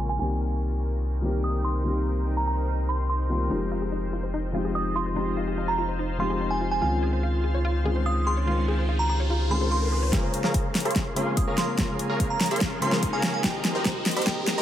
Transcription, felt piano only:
0.00 0.22 C#3 medium
0.00 0.22 G#3 medium
0.00 0.20 A#3 medium
0.00 0.21 C4 medium
0.00 0.22 F4 medium
0.18 1.20 D#3 medium
0.18 1.20 G3 medium
0.18 1.21 A#3 medium
0.18 1.21 C4 medium
0.18 1.22 G4 medium
1.21 1.82 D#3 medium
1.21 1.82 G3 medium
1.21 1.83 A#3 medium
1.21 1.83 C4 medium
1.25 1.84 G4 medium
1.83 2.85 D#3 medium
1.83 2.86 G3 medium
1.83 2.86 A#3 medium
1.83 2.87 C4 medium
1.83 2.87 G4 medium
3.29 3.48 D#3 medium
3.29 3.48 G3 medium
3.29 3.48 A#3 medium
3.29 3.49 C4 medium
3.29 3.49 F4 medium
3.49 4.51 F3 medium
3.49 4.51 G#3 medium
3.49 4.52 C4 medium
3.49 4.52 D#4 medium
3.53 4.53 G4 medium
4.52 5.13 F3 medium
4.52 5.13 G#3 medium
4.52 5.14 C4 medium
4.52 5.14 D#4 medium
4.52 5.15 G4 medium
5.14 6.16 F3 medium
5.14 6.17 G#3 medium
5.14 6.17 C4 medium
5.14 6.18 D#4 medium
5.14 6.18 G4 medium
6.17 6.78 F3 medium
6.17 6.79 G#3 medium
6.17 6.79 C4 medium
6.17 6.80 D#4 medium
6.21 6.80 G4 medium
6.80 7.82 D#3 medium
6.80 7.82 G#3 medium
6.80 7.83 C4 medium
6.80 7.83 C#4 medium
6.80 7.84 F4 medium
7.83 8.44 D#3 medium
7.83 8.44 G#3 medium
7.83 8.45 C4 medium
7.83 8.45 C#4 medium
7.87 8.46 F4 medium
8.45 9.47 D#3 medium
8.45 9.48 G#3 medium
8.45 9.48 C4 medium
8.45 9.49 C#4 medium
8.49 9.49 F4 medium
9.49 10.09 D#3 medium
9.49 10.10 G#3 medium
9.49 10.11 C4 medium
9.49 10.11 C#4 medium
9.53 10.12 F4 medium
10.11 11.13 C#3 medium
10.11 11.13 G#3 medium
10.11 11.14 A#3 medium
10.11 11.15 F4 medium
11.14 11.75 C#3 medium
11.14 11.75 G#3 medium
11.14 11.76 A#3 medium
11.14 11.76 C4 medium
11.14 11.77 F4 medium
11.76 12.78 C#3 medium
11.76 12.79 G#3 medium
11.76 12.79 A#3 medium
11.80 12.80 F4 medium
12.80 13.40 C#3 medium
12.80 13.41 G#3 medium
12.80 13.41 A#3 medium
12.80 13.42 C4 medium
12.80 13.42 F4 loud
13.42 14.23 D#3 medium
13.42 14.24 G3 medium
13.42 14.25 A#3 medium
13.42 14.26 C4 medium
13.46 14.26 G4 medium
14.25 14.61 D#3 medium
14.25 14.61 G3 medium
14.25 14.61 A#3 medium
14.25 14.61 C4 medium
14.25 14.61 G4 medium

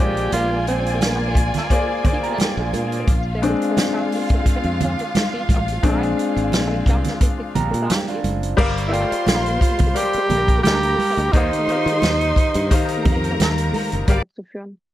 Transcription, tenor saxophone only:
0.00 0.32 G4 loud
0.34 0.65 F4 loud
0.68 1.03 C4 medium
1.02 1.36 A#3 medium
8.88 8.95 E4 medium
8.93 9.61 F4 loud
9.62 9.98 F4 loud
9.96 10.63 G4 loud
10.63 11.33 G4 loud
11.32 13.39 D#4 loud

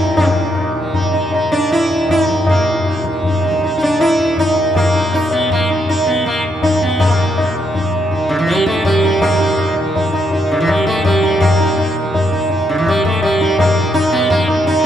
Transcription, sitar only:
0.00 0.17 D#4 medium
0.17 0.71 A#3 medium
0.94 1.12 D#4 soft
1.13 1.31 D#4 soft
1.34 1.51 D#4 soft
1.52 1.71 D4 medium
1.72 2.07 E4 medium
2.11 2.22 E4 medium
2.22 2.49 D#4 medium
2.49 3.02 A#3 medium
2.88 3.05 D#4 soft
3.26 3.43 D#4 soft
3.44 3.61 D#4 soft
3.63 3.77 D#4 soft
3.78 3.82 D#4 medium
3.83 4.00 D4 medium
4.01 4.39 E4 medium
4.39 4.76 D#4 medium
4.76 5.15 A#3 medium
4.95 5.12 D#4 soft
5.14 5.33 D#4 medium
5.32 5.49 B3 medium
5.52 5.69 A#3 medium
5.70 5.87 D#4 soft
5.89 6.08 D#4 medium
6.06 6.26 B3 medium
6.26 6.43 A#3 medium
6.63 6.82 D#4 medium
6.82 6.99 B3 medium
7.00 7.52 A#3 medium
7.00 7.17 D#4 soft
7.38 7.55 D#4 soft
7.75 7.92 D#4 soft
8.11 8.29 D#4 soft
8.29 8.38 D3 medium
8.39 8.49 E3 medium
8.47 8.66 G3 medium
8.66 8.84 A3 medium
8.85 9.23 G3 medium
9.04 9.21 D#4 soft
9.22 9.73 A#3 medium
9.40 9.58 D#4 soft
9.59 9.76 D#4 soft
9.95 10.11 D#4 soft
10.12 10.30 D#4 soft
10.32 10.49 D#4 soft
10.52 10.60 D3 medium
10.60 10.69 E3 medium
10.69 10.86 G3 medium
10.87 11.04 A3 medium
11.05 11.42 G3 medium
11.22 11.40 D#4 soft
11.40 11.92 A#3 medium
11.60 11.77 D#4 soft
11.78 11.95 D#4 soft
12.14 12.31 D#4 soft
12.32 12.49 D#4 soft
12.50 12.67 D#4 soft
12.69 12.78 D3 medium
12.78 12.87 E3 medium
12.88 13.04 G3 medium
13.05 13.22 A3 medium
13.23 13.56 G3 medium
13.41 13.57 D#4 soft
13.59 13.94 A#3 medium
13.94 14.12 D#4 loud
14.12 14.30 B3 medium
14.30 14.47 A#3 medium
14.48 14.64 D#4 soft
14.67 14.85 D#4 medium

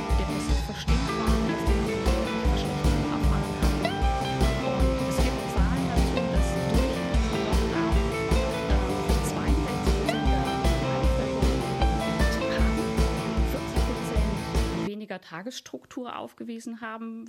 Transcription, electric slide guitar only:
0.00 0.33 E5 loud
1.09 1.47 G4 medium
1.49 1.67 E4 medium
1.69 1.87 G4 medium
1.89 2.07 A4 medium
2.08 2.26 C5 medium
2.27 3.02 B4 loud
3.85 4.02 G5 loud
4.04 4.22 G5 loud
4.25 4.42 G5 loud
4.43 4.61 E5 medium
4.63 5.37 C5 loud
6.17 6.36 C5 medium
6.37 6.74 D5 loud
6.78 6.95 C5 medium
6.97 7.14 D5 medium
7.35 7.72 G4 loud
7.76 7.93 E4 medium
7.96 8.13 G4 medium
8.14 8.31 A4 medium
8.36 8.52 C5 medium
8.54 9.27 B4 loud
10.09 10.26 G5 loud
10.27 10.45 G5 medium
10.47 10.65 G5 loud
10.65 10.83 E5 medium
10.85 11.60 C5 loud
11.82 12.00 G5 medium
12.01 12.20 E5 loud
12.21 12.39 D5 medium
12.41 12.59 C5 medium
12.61 13.36 A4 loud

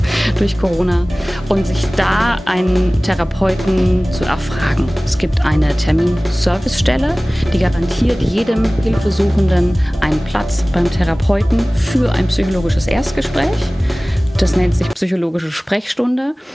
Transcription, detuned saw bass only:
0.00 0.63 A1 medium
0.73 0.90 D1 medium
0.92 1.64 D1 loud
1.65 1.82 A1 medium
1.84 2.19 F1 medium
2.20 2.37 D1 loud
2.67 3.14 A1 medium
3.12 3.69 D1 medium
3.68 3.84 A1 loud
3.86 4.58 D1 loud
4.60 4.76 A1 medium
4.78 5.14 F1 medium
5.15 5.32 D1 loud
5.62 6.52 A1 medium
6.62 6.79 D1 medium
6.81 7.53 D1 loud
7.54 7.71 A1 medium
7.73 8.08 F1 medium
8.09 8.26 D1 loud
8.56 9.01 A1 loud
9.01 9.58 D2 loud
9.57 9.73 A1 medium
9.75 10.47 D1 loud
10.49 10.65 A1 medium
10.67 11.03 F1 medium
11.04 11.21 D1 loud
11.51 12.41 A1 loud
12.51 12.68 D1 medium
12.69 13.42 D1 loud
13.43 13.60 A1 medium
13.61 13.97 F1 medium
13.98 14.15 D1 loud
14.45 14.90 A1 medium

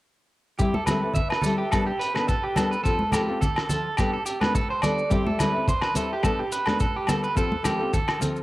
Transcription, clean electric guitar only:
0.59 0.73 G4 medium
0.74 0.86 A4 medium
0.86 1.14 B4 medium
1.15 1.29 E5 medium
1.30 1.43 B4 medium
1.42 1.57 A4 medium
1.58 1.71 G4 medium
1.71 1.86 A4 medium
1.86 1.99 G4 medium
1.99 2.14 B4 medium
2.15 2.28 B4 medium
2.28 2.43 A4 medium
2.43 2.56 G4 medium
2.57 2.71 A4 medium
2.71 2.83 B4 medium
2.84 3.11 A4 medium
3.13 3.40 G4 medium
3.41 3.68 A4 medium
3.69 3.96 A4 medium
3.98 4.12 G4 medium
4.13 4.25 A4 medium
4.26 4.40 G4 medium
4.41 4.54 B4 medium
4.55 4.69 A4 medium
4.70 4.82 C5 medium
4.83 5.10 D5 medium
5.10 5.25 G4 medium
5.27 5.39 A4 medium
5.41 5.67 B4 medium
5.69 5.82 C5 medium
5.83 5.95 B4 medium
5.96 6.10 A4 medium
6.13 6.24 G4 medium
6.24 6.39 A4 medium
6.39 6.52 G4 medium
6.52 6.67 B4 medium
6.69 6.80 B4 medium
6.81 6.95 A4 medium
6.96 7.09 G4 medium
7.09 7.23 A4 medium
7.24 7.36 B4 medium
7.37 7.64 A4 medium
7.65 7.92 G4 medium
7.94 8.21 A4 medium
8.22 muted clean electric guitar stroke medium

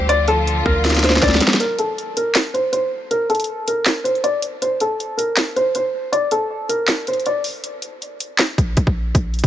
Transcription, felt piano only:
0.09 0.24 D5 medium
0.28 0.63 A4 medium
0.65 1.01 A#4 medium
1.04 1.19 C5 medium
1.23 1.38 D5 medium
1.60 1.75 A#4 medium
1.79 2.14 A4 medium
2.17 2.52 A#4 medium
2.54 2.70 C5 medium
2.73 3.08 C5 medium
3.11 3.26 A#4 medium
3.30 3.65 A4 medium
3.68 4.03 A#4 medium
4.04 4.20 C5 medium
4.24 4.39 D5 medium
4.62 4.77 C5 medium
4.81 5.16 A4 medium
5.17 5.53 A#4 medium
5.56 5.72 C5 medium
5.75 6.11 C5 medium
6.12 6.28 D5 medium
6.32 6.67 A4 medium
6.69 7.05 A#4 medium
7.08 7.23 C5 medium
7.26 7.42 D5 medium

